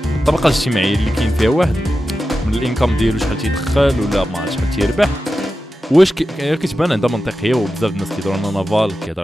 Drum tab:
RD |x---x---x-x-x---x-------x-x-x---|x---x---x---x---x---x---x-------|x---x---x-x-x---x-------x-x-xxxx|x---x---x---x---x---x---x---x---|
HH |--------------------o-----------|--------------------------------|--------------------o-----------|--------------------------------|
SH |x---x-x-x---x-x-x---x-x-x---x-x-|x---x-x-x---x-x-x---x-x-x---x-x-|x---x-x-x---x-x-x---x-x-x---x-x-|----x-------x---x---x-x-x---x-x-|
CP |--------x---------------x-------|--------x---------------x-------|--------x---------------x-------|--------------------------------|
SD |----o-o-o-----o---o-o-----------|------o-o-----o---------o-------|----o-o-o-----o-----o-------oooo|------o-------o-----------------|
BD |--o-------------o-----------o---|o---------o-------o-------------|--o-------------o---------------|--------------------------------|

RD |x---x---x-x-x---x-------x-x-x---|
HH |--------------------o-----------|
SH |x---x-x-----x-x-x---x-x-x---x-x-|
CP |--------------------------------|
SD |----o-o-------o---o-----------o-|
BD |--------------------------------|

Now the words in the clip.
الطبقة الاجتماعية اللي كاين فيها واحد من الإنكم ديالو شحال تيدخل ولا ما شحال تيربح واش كي- كتبان عندها منطقية وبزاف الناس كيهضروا على نافال كيهضر